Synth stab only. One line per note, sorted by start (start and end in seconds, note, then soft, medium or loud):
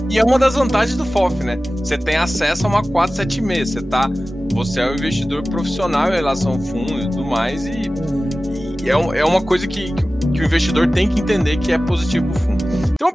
0.69 0.84 D3 medium
0.69 0.84 F#3 medium
0.69 0.84 B3 medium
1.29 1.43 D3 medium
1.29 1.43 F#3 medium
1.29 1.43 B3 medium
2.60 2.74 A2 medium
2.60 2.74 C#3 medium
2.60 2.74 F#3 loud
3.20 3.34 A2 medium
3.20 3.34 C#3 medium
3.20 3.34 F#3 medium
4.50 4.65 A2 medium
4.50 4.65 C#3 medium
4.50 4.65 F#3 medium
5.10 5.24 A2 medium
5.10 5.24 C#3 medium
5.10 5.24 F#3 medium
6.41 6.55 A2 medium
6.41 6.55 C#3 medium
6.41 6.55 F#3 loud
7.01 7.15 A2 medium
7.01 7.15 C#3 medium
7.01 7.15 F#3 medium
8.91 9.05 A2 medium
8.91 9.05 C#3 medium
8.91 9.05 F#3 medium
10.22 10.36 D3 loud
10.22 10.36 F#3 medium
10.22 10.36 B3 loud
10.82 10.96 D3 medium
10.82 10.96 F#3 medium
10.82 10.96 B3 medium
12.12 12.27 D3 medium
12.12 12.27 F#3 medium
12.12 12.27 B3 medium
12.72 12.86 D3 medium
12.72 12.86 F#3 medium
12.72 12.86 B3 medium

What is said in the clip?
E é uma das vantagens do FOF, né? Você tem acesso a uma 476, você tá você é um investidor profissional em relação ao fundo e tudo mais, e, uhum. e é, é uma coisa que, que, que, o investidor tem que entender que é positivo para o fundo. Tem uma uhum.